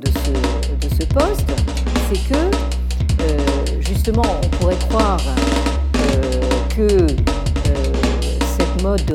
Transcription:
0.06 sub bass B1, kick, closed hi-hat
0.15 snare
0.25 closed hi-hat
0.35 snare
0.44 snare, closed hi-hat
0.63 closed hi-hat
0.82 closed hi-hat
0.92 kick
1.01 sub bass F#1, closed hi-hat
1.11 kick
1.20 snare, closed hi-hat
1.39 kick, closed hi-hat
1.49 snare
1.58 sub bass B1, kick, closed hi-hat
1.68 snare
1.77 closed hi-hat
1.87 snare
1.96 sub bass B1, snare, closed hi-hat
2.15 open hi-hat
2.34 snare, closed hi-hat
2.53 snare, closed hi-hat
2.72 closed hi-hat
2.91 closed hi-hat
3.00 kick
3.09 sub bass B1, kick, closed hi-hat
3.19 snare
3.29 closed hi-hat
3.39 snare
3.47 snare, closed hi-hat
3.66 closed hi-hat
3.85 closed hi-hat
3.95 kick
4.04 sub bass F#1, closed hi-hat
4.14 kick
4.24 snare, closed hi-hat
4.43 kick, closed hi-hat
4.53 snare
4.62 sub bass B1, kick, closed hi-hat
4.71 snare
4.81 closed hi-hat
4.90 snare
4.99 sub bass B1, snare, closed hi-hat
5.18 open hi-hat
5.37 snare, closed hi-hat
5.42 snare, closed hi-hat
5.47 snare, closed hi-hat
5.52 snare, closed hi-hat
5.56 snare, closed hi-hat
5.66 snare, closed hi-hat
5.75 sub bass C#2
5.94 sub bass A1, snare, closed hi-hat
5.99 snare, closed hi-hat
6.04 snare, closed hi-hat
6.09 snare, closed hi-hat
6.13 sub bass B1, kick, closed hi-hat
6.23 snare
6.32 closed hi-hat
6.42 snare
6.51 snare, closed hi-hat
6.70 closed hi-hat
6.89 closed hi-hat
6.99 kick
7.08 sub bass F#1, closed hi-hat
7.18 kick
7.27 snare, closed hi-hat
7.46 kick, closed hi-hat
7.56 snare
7.65 sub bass B1, kick, closed hi-hat
7.75 snare
7.84 closed hi-hat
7.94 snare
8.03 sub bass B1, snare, closed hi-hat
8.22 open hi-hat
8.41 snare, closed hi-hat
8.60 snare, closed hi-hat
8.79 closed hi-hat
8.98 closed hi-hat
9.08 kick

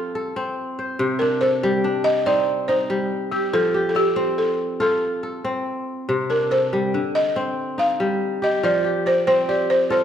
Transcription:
Already playing: kora F3 C4 F4 G4 A4, balafon A4
0.15 kora A4
0.36 kora C4
0.79 kora C5
0.99 kora C3
1.19 kora D4, balafon A#4
1.41 kora A4, balafon C5
1.63 kora G3
1.84 kora D4
2.04 balafon D#5
2.26 kora C4 D#4, balafon D5
2.68 kora D#4, balafon C5
2.90 kora G3
3.32 balafon G4, kora G4
3.53 kora F3, balafon A4
3.74 kora G4
3.89 balafon A4
3.95 balafon G4, kora D5
4.16 kora C4
4.38 balafon A4
4.80 kora F4 A4, balafon A4
5.23 kora A4
5.44 kora C4
6.09 kora C3
6.30 kora D4, balafon A#4
6.51 kora A4, balafon C5
6.73 kora G3
6.94 kora D3
7.15 balafon D#5
7.36 kora C4
7.78 kora D#4, balafon F5
8.00 kora G3
8.42 kora G4, balafon D#5
8.63 kora F3, balafon D5
8.84 kora G4
9.06 balafon C5, kora D5
9.27 kora C4, balafon C5
9.49 kora G4, balafon D5
9.70 balafon C5
9.90 kora F4 A4, balafon C5

